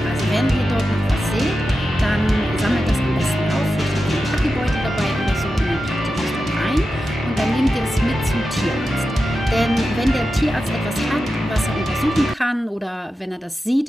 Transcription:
Already playing: picked electric bass D1, overdriven electric guitar D2 D3, tonewheel organ D4 F4 A4 D5
0.19 picked electric bass G#1, overdriven electric guitar G#2 G#3, snare, ride
0.49 picked electric bass G1, overdriven electric guitar G2 G3, kick, ride
0.79 ride
1.09 picked electric bass A1, overdriven electric guitar A2 A3, kick, ride
1.39 picked electric bass D1, overdriven electric guitar D2 D3, snare, ride
1.69 picked electric bass F1, overdriven electric guitar F2 F3, kick, ride
1.99 tonewheel organ D4 F4 A5, kick, ride
2.29 picked electric bass D1, overdriven electric guitar D2 D3, kick, ride
2.58 picked electric bass F1, overdriven electric guitar F2 F3, snare, ride
2.89 picked electric bass C2, overdriven electric guitar C3 C4, kick, ride
3.19 picked electric bass G#1, overdriven electric guitar G#2 G#3, snare
3.49 snare
3.78 picked electric bass G1, overdriven electric guitar G2 G3, snare
3.94 snare
4.08 picked electric bass D1, overdriven electric guitar D2 D3, tonewheel organ G3, snare
4.12 tonewheel organ A3 B3
4.17 tonewheel organ C4 D4
4.23 tonewheel organ E4 F4, snare
4.29 tonewheel organ G4 A4
4.34 picked electric bass D1, tonewheel organ B4 C5, kick, ride
4.38 overdriven electric guitar D2 A2, tonewheel organ D#4 F#4 A#4 D#5
4.58 tonewheel organ D4 F4 A4 D5
4.68 picked electric bass D1, overdriven electric guitar D2 A2, lead electric guitar G5, kick, ride
4.85 lead electric guitar F5
4.98 picked electric bass D1, overdriven electric guitar D2 B2, lead electric guitar D5, snare, ride
5.15 lead electric guitar G5
5.28 picked electric bass D1, overdriven electric guitar D2 A2, lead electric guitar F5, kick, ride
5.44 lead electric guitar D5
5.57 picked electric bass D1, overdriven electric guitar D2 A2, lead electric guitar G5, kick, ride
5.74 lead electric guitar F5
5.87 picked electric bass A1, overdriven electric guitar D2 A2, lead electric guitar D5, ride
6.17 picked electric bass D2, overdriven electric guitar D2 B2, lead electric guitar D5, snare, ride
6.46 picked electric bass A1, overdriven electric guitar D2 A2, ride
6.77 picked electric bass D1, overdriven electric guitar D2 A2, tonewheel organ F4 A4 D5, kick, ride
7.05 picked electric bass D1, overdriven electric guitar D2 A2, ride
7.36 picked electric bass D1, overdriven electric guitar D2 B2, lead electric guitar G4, snare, ride
7.53 lead electric guitar A4
7.67 picked electric bass D1, overdriven electric guitar D2 A2, lead electric guitar G4, kick, ride
7.84 lead electric guitar A4
7.96 picked electric bass D1, overdriven electric guitar D2 A2, lead electric guitar C5, kick, ride
8.14 lead electric guitar A4
8.26 overdriven electric guitar D2 A2, kick, ride
8.31 lead electric guitar C5
8.45 lead electric guitar D5
8.56 picked electric bass D1, overdriven electric guitar D2 B2, lead electric guitar C5, snare, ride
8.76 lead electric guitar D5
8.86 picked electric bass C2, overdriven electric guitar D2 A2, ride
8.91 lead electric guitar F5
9.06 lead electric guitar D5
9.16 picked electric bass D1, overdriven electric guitar D2 A2, tonewheel organ F4 A4 D5, kick, ride
9.21 lead electric guitar F5
9.35 lead electric guitar G5
9.46 picked electric bass D1, overdriven electric guitar D2 A2, kick, ride
9.51 lead electric guitar F5
9.66 lead electric guitar G5
9.76 picked electric bass D1, overdriven electric guitar D2 B2, lead electric guitar A5, snare, ride
10.06 picked electric bass D1, overdriven electric guitar D2 A2, lead electric guitar F5, kick, ride
10.36 picked electric bass D1, overdriven electric guitar D2 A2, kick, ride
10.66 picked electric bass A1, overdriven electric guitar D2 A2, ride
10.96 overdriven electric guitar D2 B2, picked electric bass D2, snare, ride
11.26 picked electric bass A1, overdriven electric guitar D2 A2, ride
11.55 picked electric bass D1, overdriven electric guitar D2 A2, tonewheel organ D4 F4 A4 D5, lead electric guitar D5, kick, ride
11.73 lead electric guitar D5
11.86 picked electric bass D1, overdriven electric guitar D2 A2, ride
12.16 picked electric bass D1, overdriven electric guitar D2 B2, snare, ride

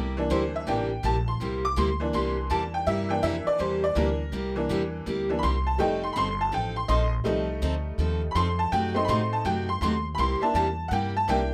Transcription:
Already playing: upright bass C2, steel-string acoustic guitar C3 G3 A#3 E4 G4
0.17 honky-tonk piano E3 A#3 D4
0.30 upright bass D2, steel-string acoustic guitar C3 G3 A#3 E4 G4, honky-tonk piano C5
0.56 honky-tonk piano E5
0.67 upright bass A1, steel-string acoustic guitar C3 G3 A#3 E4 G4, honky-tonk piano E3 A#3 D4 G5
1.03 upright bass A#1, steel-string acoustic guitar C3 G3 A#3 E4 G4, honky-tonk piano A5
1.28 honky-tonk piano C6
1.40 upright bass C2, steel-string acoustic guitar C3 G3 A#3 E4 G4
1.65 honky-tonk piano D6
1.76 upright bass D2, steel-string acoustic guitar C3 G3 A#3 E4 G4, honky-tonk piano C6
2.00 honky-tonk piano E3 A#3 D4
2.13 upright bass C2, steel-string acoustic guitar C3 G3 A#3 E4 G4, honky-tonk piano C6
2.50 upright bass E2, steel-string acoustic guitar C3 G3 A#3 E4 G4, honky-tonk piano A5
2.74 honky-tonk piano G5
2.86 upright bass G2, steel-string acoustic guitar C3 G3 A#3 E4 G4, honky-tonk piano E5
3.09 honky-tonk piano E3 A#3 D4 G5
3.23 upright bass F2, steel-string acoustic guitar C3 G3 A#3 E4 G4, honky-tonk piano E5
3.47 honky-tonk piano D5, muted upright bass stroke
3.58 upright bass E2, steel-string acoustic guitar C3 G3 A#3 E4 G4, honky-tonk piano C5
3.84 honky-tonk piano D5
3.95 upright bass D2, steel-string acoustic guitar C3 G3 A#3 E4 G4, honky-tonk piano E3 A#3 D4 A#4
4.32 upright bass C2, steel-string acoustic guitar C3 G3 A#3 E4 G4
4.56 honky-tonk piano E3 A#3 D4
4.69 upright bass E2, steel-string acoustic guitar C3 G3 A#3 E4 G4
5.06 upright bass D2, steel-string acoustic guitar C3 G3 A#3 E4 G4
5.29 honky-tonk piano E3 A#3 D4
5.39 honky-tonk piano B5
5.43 upright bass C2, steel-string acoustic guitar C3 G3 A#3 E4 G4, honky-tonk piano C6
5.67 honky-tonk piano A5
5.78 upright bass F1, steel-string acoustic guitar F3 C4 D#4 A4, honky-tonk piano G3 A3 D#4 G5
6.03 honky-tonk piano C6
6.13 upright bass G1, steel-string acoustic guitar F3 C4 D#4 A4, honky-tonk piano B5
6.17 honky-tonk piano C6
6.41 honky-tonk piano A5
6.52 upright bass A1, steel-string acoustic guitar F3 C4 D#4 A4, honky-tonk piano G5
6.76 honky-tonk piano C6
6.88 upright bass A#1, steel-string acoustic guitar F3 C4 D#4 A4, honky-tonk piano D#5 C6
7.24 upright bass C2, steel-string acoustic guitar F3 C4 D#4 A4, honky-tonk piano G3 A3 D#4
7.62 upright bass D2, steel-string acoustic guitar F3 C4 D#4 A4
7.98 upright bass D#2, steel-string acoustic guitar F3 C4 D#4 A4
8.31 upright bass F2, honky-tonk piano B5
8.35 steel-string acoustic guitar F3 C4 D#4 A4, honky-tonk piano C6
8.59 honky-tonk piano A5
8.72 upright bass F#2, steel-string acoustic guitar C3 F#3 A3 D#4 F#4, honky-tonk piano G5
8.94 honky-tonk piano A3 C4 D#4 C6
9.05 upright bass A2, steel-string acoustic guitar C3 F#3, honky-tonk piano B5
9.09 steel-string acoustic guitar A3 D#4 F#4, honky-tonk piano C6
9.33 honky-tonk piano A5
9.45 upright bass F#2, steel-string acoustic guitar C3 F#3 A3 D#4 F#4, honky-tonk piano G5
9.69 honky-tonk piano C6
9.81 upright bass D#2, steel-string acoustic guitar C3 F#3 A3 D#4 F#4, honky-tonk piano C6
10.15 upright bass C2, steel-string acoustic guitar C3 G3, honky-tonk piano B5
10.19 steel-string acoustic guitar A#3 E4 G4, honky-tonk piano C6
10.41 honky-tonk piano A#3 D4 E4 A5, muted upright bass stroke
10.54 upright bass E2, steel-string acoustic guitar C3 G3 A#3 E4 G4, honky-tonk piano A5
10.88 upright bass G2, steel-string acoustic guitar C3 G3 A#3 E4, honky-tonk piano F#5
10.92 steel-string acoustic guitar G4, honky-tonk piano G5
11.17 honky-tonk piano A5
11.28 upright bass C2, steel-string acoustic guitar C3 G3 A#3 E4 G4, honky-tonk piano A#3 D4 E4 G5

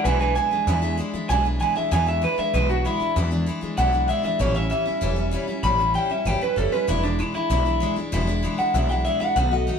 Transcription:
0.04 upright bass B1, steel-string acoustic guitar E2 B2 E3 G#3 D4 E4, clean electric guitar B4 G#5
0.19 steel-string acoustic guitar E3 G#3 D4 E4, clean electric guitar B4 G#5
0.35 steel-string acoustic guitar E3 G#3 D4 E4, clean electric guitar G#5
0.51 steel-string acoustic guitar E3 G#3 D4 E4, muted upright bass stroke
0.67 upright bass E2, steel-string acoustic guitar E2 B2 E3 G#3 D4 E4
0.82 steel-string acoustic guitar E3 G#3 D4 E4
0.97 steel-string acoustic guitar E3 G#3 D4 E4
1.14 steel-string acoustic guitar E3 G#3 D4 E4, muted upright bass stroke
1.29 upright bass B1, steel-string acoustic guitar E2 B2 E3 G#3 D4 E4, clean electric guitar G#5
1.44 steel-string acoustic guitar E3 G#3 D4 E4
1.60 steel-string acoustic guitar E3 G#3 D4 E4, clean electric guitar G#5
1.75 steel-string acoustic guitar E3 G#3 D4 E4, clean electric guitar E5, muted upright bass stroke
1.91 steel-string acoustic guitar E2 B2 E3 G#3 D4 E4, upright bass E2, clean electric guitar G#5
2.06 steel-string acoustic guitar E3 G#3 D4 E4, clean electric guitar E5
2.22 steel-string acoustic guitar E3 G#3 D4 E4, clean electric guitar B4
2.38 steel-string acoustic guitar E3 G#3 D4 E4, clean electric guitar E5, muted upright bass stroke
2.54 upright bass B1, steel-string acoustic guitar E2 B2 E3 G#3 D4 E4, clean electric guitar B4
2.69 steel-string acoustic guitar E3 G#3 D4 E4, clean electric guitar F#4
2.85 steel-string acoustic guitar E3 G#3 D4 E4, clean electric guitar E4
3.00 steel-string acoustic guitar E3 G#3 D4 E4, muted upright bass stroke
3.16 steel-string acoustic guitar E2 B2 E3 G#3 D4 E4, upright bass E2
3.31 steel-string acoustic guitar E3 G#3 D4 E4
3.46 steel-string acoustic guitar E3 G#3 D4 E4
3.61 steel-string acoustic guitar E3 G#3 D4 E4, muted upright bass stroke
3.77 upright bass B1, steel-string acoustic guitar E2 B2 E3 G#3 D4 E4, clean electric guitar F#5
3.93 steel-string acoustic guitar E3 G#3 D4 E4
4.08 steel-string acoustic guitar E3 G#3 D4 E4, clean electric guitar E5
4.23 steel-string acoustic guitar E3 G#3 D4 E4, clean electric guitar E5, muted upright bass stroke
4.39 upright bass A1, steel-string acoustic guitar A2 E3 G3 C#4 E4, clean electric guitar C#5
4.55 steel-string acoustic guitar G3 C#4 E4, clean electric guitar E5
4.70 steel-string acoustic guitar E3 G3 C#4 E4, clean electric guitar E5
4.86 steel-string acoustic guitar G3 C#4 E4, muted upright bass stroke
5.01 upright bass E1, steel-string acoustic guitar A2 E3 G3 C#4 E4
5.16 steel-string acoustic guitar G3 C#4 E4
5.31 steel-string acoustic guitar E3 G3 C#4 E4
5.48 steel-string acoustic guitar G3 C#4 E4, muted upright bass stroke
5.63 upright bass A1, steel-string acoustic guitar A2 E3 G3 C#4 E4, clean electric guitar B5
5.79 steel-string acoustic guitar G3 C#4 E4
5.94 steel-string acoustic guitar E3 G3 C#4 E4, clean electric guitar G5
6.10 steel-string acoustic guitar G3 C#4 E4, clean electric guitar E5, muted upright bass stroke
6.25 upright bass G1, steel-string acoustic guitar A2 E3 G3 C#4 E4, clean electric guitar G5
6.41 steel-string acoustic guitar G3 C#4 E4, clean electric guitar B4
6.56 upright bass F#1, steel-string acoustic guitar E3 G3 C#4 E4, clean electric guitar A4
6.72 steel-string acoustic guitar G3 C#4 E4, clean electric guitar B4, muted upright bass stroke
6.87 upright bass E1, steel-string acoustic guitar E2 B2 E3 G#3 D4 E4, clean electric guitar E4
7.03 steel-string acoustic guitar E3 G#3 D4 E4, clean electric guitar D4
7.19 steel-string acoustic guitar E3 G#3 D4 E4, clean electric guitar E4
7.34 steel-string acoustic guitar E3 G#3 D4 E4, clean electric guitar E4, muted upright bass stroke
7.50 upright bass B1, steel-string acoustic guitar E2 B2 E3 G#3 D4 E4
7.65 steel-string acoustic guitar E3 G#3 D4 E4
7.80 steel-string acoustic guitar E3 G#3 D4 E4
7.96 steel-string acoustic guitar E3 G#3 D4 E4, muted upright bass stroke
8.12 upright bass E1, steel-string acoustic guitar E2 B2 E3 G#3 D4 E4
8.27 steel-string acoustic guitar E3 G#3 D4 E4
8.43 steel-string acoustic guitar E3 G#3 D4 E4
8.58 steel-string acoustic guitar E3 G#3 D4 E4, clean electric guitar F#5, muted upright bass stroke
8.74 upright bass B1, steel-string acoustic guitar E2 B2 E3 G#3 D4 E4, clean electric guitar E5
8.89 steel-string acoustic guitar E3 G#3 D4 E4, clean electric guitar F#5
9.05 steel-string acoustic guitar E3 G#3 D4 E4, clean electric guitar E5
9.20 steel-string acoustic guitar E3 G#3 D4 E4, clean electric guitar F#5, muted upright bass stroke
9.36 upright bass B1, steel-string acoustic guitar B2 D#3 A3 B3 F#4, clean electric guitar F#5
9.51 steel-string acoustic guitar A3 B3 F#4, clean electric guitar D#5
9.67 steel-string acoustic guitar D#3 A3 B3 F#4

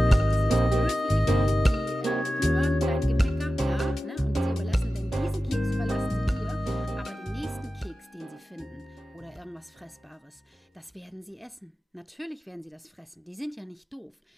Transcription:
Already playing: fingered electric bass A#1, tine electric piano C4 D#4 G4 A#4, melodica D#5
0.11 fingered electric bass G#1, kick, cross-stick, closed hi-hat
0.33 closed hi-hat
0.50 fingered electric bass A#1, clean electric guitar A#3 C4 G4, melodica D#5, closed hi-hat
0.71 clean electric guitar A#3 C4 G4, closed hi-hat
0.89 closed hi-hat
1.10 fingered electric bass G#1, closed hi-hat
1.26 fingered electric bass G1, tine electric piano C3 D#4 G4 A#4, clean electric guitar A#3 C4 G4, closed hi-hat
1.48 muted clean electric guitar stroke, closed hi-hat
1.65 kick, cross-stick, closed hi-hat
1.87 closed hi-hat
2.04 clean electric guitar A#3 C4 G4, melodica C#5, closed hi-hat
2.25 muted clean electric guitar stroke, closed hi-hat
2.40 fingered electric bass D#2, tine electric piano C#4 F4, closed hi-hat
2.44 tine electric piano G4 C#5
2.63 closed hi-hat
2.81 clean electric guitar C#4 G4 C5, closed hi-hat
3.02 fingered electric bass C2, closed hi-hat
3.20 fingered electric bass D#2, kick, cross-stick, closed hi-hat
3.40 closed hi-hat
3.58 fingered electric bass C#2, clean electric guitar C#4 G4 C5, closed hi-hat
3.79 clean electric guitar C#4 G4 C5, cross-stick, closed hi-hat
3.97 closed hi-hat
4.17 fingered electric bass C#2, closed hi-hat
4.35 fingered electric bass F2, clean electric guitar C#4 G4 C5, closed hi-hat
4.56 muted clean electric guitar stroke, closed hi-hat
4.73 fingered electric bass A#1, kick, cross-stick, closed hi-hat
4.96 closed hi-hat
5.12 fingered electric bass G1, clean electric guitar C#4 G4 C5, closed hi-hat
5.34 muted clean electric guitar stroke, closed hi-hat
5.48 fingered electric bass G#1, tine electric piano C4 D#4, melodica C5, closed hi-hat
5.52 tine electric piano G3 A#4
5.72 closed hi-hat
5.89 clean electric guitar A#3 C4 G4, melodica D#5, closed hi-hat
6.10 fingered electric bass A#1, closed hi-hat
6.28 fingered electric bass G#1, kick, cross-stick, closed hi-hat
6.49 closed hi-hat
6.66 fingered electric bass A#1, clean electric guitar A#3 C4 G4, closed hi-hat
6.87 clean electric guitar A#3 C4 G4, closed hi-hat
7.05 melodica G5, cross-stick, closed hi-hat
7.26 fingered electric bass G#1, closed hi-hat
7.43 fingered electric bass G1, clean electric guitar A#3 C4 G4, closed hi-hat
7.64 muted clean electric guitar stroke, closed hi-hat
7.81 melodica G#5, kick, cross-stick, closed hi-hat
8.03 closed hi-hat
8.20 clean electric guitar A#3 C4 G4, closed hi-hat
8.41 muted clean electric guitar stroke, closed hi-hat
8.56 fingered electric bass D#2, tine electric piano C#4 F4 G4, melodica A#5, closed hi-hat
8.62 tine electric piano C5
8.80 closed hi-hat
8.97 clean electric guitar C#4 G4 C5, closed hi-hat
9.18 fingered electric bass C2, closed hi-hat
9.35 fingered electric bass D#2, kick, cross-stick, closed hi-hat
9.57 closed hi-hat
9.74 fingered electric bass C#2, clean electric guitar C#4 G4 C5, closed hi-hat
9.95 clean electric guitar C#4 G4 C5, closed hi-hat
10.12 closed hi-hat
10.33 fingered electric bass C#2, closed hi-hat
10.50 fingered electric bass F2, tine electric piano C#4 F4 G4 A4, clean electric guitar C#4 G4 C5, closed hi-hat
10.60 tine electric piano A#4
10.72 muted clean electric guitar stroke, closed hi-hat
10.90 fingered electric bass A#1, kick, cross-stick, closed hi-hat
11.12 closed hi-hat
11.29 fingered electric bass C#2, clean electric guitar C#4 G4 C5, open hi-hat
11.49 muted clean electric guitar stroke, closed hi-hat

